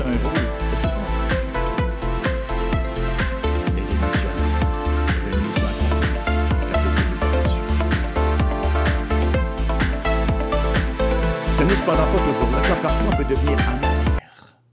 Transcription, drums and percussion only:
0.01 shaker soft
0.13 closed hi-hat medium
0.13 shaker medium
0.24 shaker medium
0.36 kick loud
0.36 snare medium
0.36 clap loud
0.36 closed hi-hat medium
0.36 shaker medium
0.48 shaker medium
0.60 closed hi-hat medium
0.60 shaker medium
0.72 shaker medium
0.84 kick loud
0.84 closed hi-hat medium
0.84 shaker medium
0.95 shaker medium
1.07 closed hi-hat soft
1.07 shaker soft
1.19 shaker medium
1.31 kick loud
1.31 snare loud
1.31 clap loud
1.31 closed hi-hat medium
1.31 shaker medium
1.43 shaker soft
1.54 closed hi-hat medium
1.54 shaker medium
1.66 shaker medium
1.78 kick loud
1.78 closed hi-hat medium
1.78 shaker medium
1.90 shaker soft
2.02 closed hi-hat medium
2.02 shaker medium
2.13 shaker medium
2.25 kick loud
2.25 snare loud
2.25 clap loud
2.25 closed hi-hat medium
2.25 shaker medium
2.37 shaker medium
2.49 closed hi-hat medium
2.49 shaker medium
2.61 shaker medium
2.72 kick loud
2.72 closed hi-hat medium
2.72 shaker medium
2.85 shaker medium
2.96 closed hi-hat soft
2.96 shaker soft
3.08 shaker medium
3.20 kick loud
3.20 snare loud
3.20 clap loud
3.20 closed hi-hat medium
3.20 shaker medium
3.31 shaker soft
3.43 closed hi-hat medium
3.43 shaker medium
3.55 shaker medium
3.67 kick loud
3.67 closed hi-hat medium
3.67 shaker medium
3.79 shaker soft
3.91 closed hi-hat medium
3.91 shaker medium
4.02 shaker medium
4.14 kick loud
4.14 snare loud
4.14 clap loud
4.14 closed hi-hat medium
4.14 shaker medium
4.26 shaker medium
4.38 closed hi-hat medium
4.38 shaker medium
4.50 shaker medium
4.62 kick loud
4.62 closed hi-hat medium
4.62 shaker medium
4.74 shaker medium
4.85 closed hi-hat soft
4.85 shaker soft
4.97 shaker medium
5.09 kick loud
5.09 snare loud
5.09 clap loud
5.09 closed hi-hat medium
5.09 shaker medium
5.21 shaker soft
5.32 closed hi-hat medium
5.32 shaker medium
5.44 shaker medium
5.56 kick loud
5.56 closed hi-hat medium
5.56 crash loud
5.56 shaker medium
5.68 shaker soft
5.80 open hi-hat medium
5.80 shaker medium
5.91 shaker medium
6.03 kick loud
6.03 snare loud
6.03 clap loud
6.03 closed hi-hat medium
6.03 shaker medium
6.15 shaker medium
6.27 open hi-hat medium
6.27 shaker medium
6.39 shaker medium
6.51 kick loud
6.51 closed hi-hat medium
6.51 shaker medium
6.63 shaker medium
6.74 open hi-hat medium
6.74 shaker soft
6.86 shaker medium
6.98 kick loud
6.98 snare loud
6.98 clap loud
6.98 closed hi-hat medium
6.98 shaker medium
7.10 shaker soft
7.21 open hi-hat medium
7.21 shaker medium
7.33 shaker medium
7.45 kick loud
7.45 closed hi-hat medium
7.45 shaker medium
7.57 shaker medium
7.69 open hi-hat medium
7.69 shaker medium
7.80 shaker medium
7.92 kick loud
7.92 snare loud
7.92 clap loud
7.92 closed hi-hat medium
7.92 shaker medium
8.04 shaker medium
8.16 open hi-hat medium
8.16 shaker medium
8.28 shaker medium
8.39 kick loud
8.39 closed hi-hat medium
8.39 shaker medium
8.51 shaker medium
8.63 open hi-hat medium
8.63 shaker soft
8.75 shaker medium
8.87 kick loud
8.87 snare loud
8.87 clap loud
8.87 closed hi-hat medium
8.87 shaker medium
8.98 shaker soft
9.10 open hi-hat medium
9.10 shaker medium
9.22 shaker medium
9.34 kick loud
9.34 closed hi-hat medium
9.34 shaker medium
9.46 shaker soft
9.58 open hi-hat medium
9.58 shaker medium
9.69 shaker medium
9.81 kick loud
9.81 snare loud
9.81 clap loud
9.81 closed hi-hat medium
9.81 shaker medium
9.93 shaker medium
10.05 open hi-hat medium
10.05 shaker medium
10.16 shaker medium
10.28 kick loud
10.28 closed hi-hat medium
10.28 shaker medium
10.40 shaker medium
10.52 open hi-hat medium
10.52 shaker soft
10.64 shaker medium
10.76 kick loud
10.76 snare loud
10.76 clap loud
10.76 closed hi-hat medium
10.76 shaker medium
10.87 shaker soft
10.99 open hi-hat medium
10.99 shaker medium
11.11 shaker medium
11.23 closed hi-hat medium
11.23 shaker medium
11.35 shaker soft
11.47 open hi-hat medium
11.47 shaker medium
11.58 shaker medium
11.70 snare loud
11.70 clap loud
11.70 closed hi-hat medium
11.70 shaker medium
11.82 shaker medium
11.94 open hi-hat medium
11.94 shaker medium
12.06 shaker medium
12.18 closed hi-hat medium
12.18 shaker medium
12.30 shaker medium
12.41 open hi-hat medium
12.41 shaker soft
12.53 shaker medium
12.65 snare loud
12.65 clap loud
12.65 closed hi-hat medium
12.65 shaker medium
12.77 shaker soft
12.88 open hi-hat medium
12.88 shaker medium
13.00 shaker medium
13.12 kick loud
13.12 closed hi-hat medium
13.12 shaker medium
13.24 shaker soft
13.36 open hi-hat medium
13.36 shaker medium
13.47 shaker medium
13.59 kick loud
13.59 snare loud
13.59 clap loud
13.59 closed hi-hat medium
13.59 shaker medium
13.71 shaker medium
13.83 open hi-hat medium
13.83 shaker medium
13.95 shaker medium
14.06 kick loud
14.06 closed hi-hat medium
14.06 shaker medium

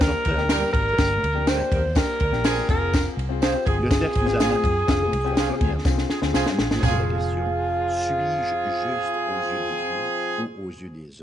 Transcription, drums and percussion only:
0.01 kick loud
0.01 snare loud
0.01 ride medium
0.01 tambourine medium
0.25 kick medium
0.25 ride medium
0.38 snare soft
0.49 snare loud
0.49 ride medium
0.49 tambourine loud
0.74 kick loud
0.74 ride medium
0.98 kick loud
0.98 snare loud
0.98 ride medium
0.98 tambourine medium
1.24 ride medium
1.47 snare loud
1.47 ride medium
1.47 tambourine medium
1.72 kick medium
1.72 ride medium
1.95 kick loud
1.95 snare loud
1.95 ride medium
1.95 tambourine medium
2.20 kick medium
2.20 ride medium
2.33 snare soft
2.44 snare loud
2.44 ride medium
2.44 tambourine medium
2.69 kick loud
2.69 ride medium
2.93 kick loud
2.93 snare loud
2.93 ride medium
2.93 tambourine medium
3.19 ride medium
3.42 snare loud
3.42 ride medium
3.42 tambourine medium
3.67 kick medium
3.67 ride medium
3.91 kick loud
3.91 snare loud
3.91 ride medium
3.91 tambourine medium
4.15 kick medium
4.15 ride medium
4.28 snare soft
4.40 snare loud
4.40 ride medium
4.40 tambourine loud
4.64 kick loud
4.64 ride medium
4.88 kick loud
4.88 snare loud
4.88 ride medium
4.88 tambourine medium
5.13 ride medium
5.37 snare loud
5.37 ride medium
5.37 tambourine medium
5.61 kick medium
5.61 ride medium
5.85 kick loud
5.85 snare medium
5.85 tambourine medium
5.98 snare medium
6.10 snare medium
6.22 snare medium
6.34 snare loud
6.34 tambourine medium
6.46 snare medium
6.59 snare loud
6.71 snare loud
6.83 kick loud
6.83 floor tom loud
6.83 tambourine medium
6.83 splash medium

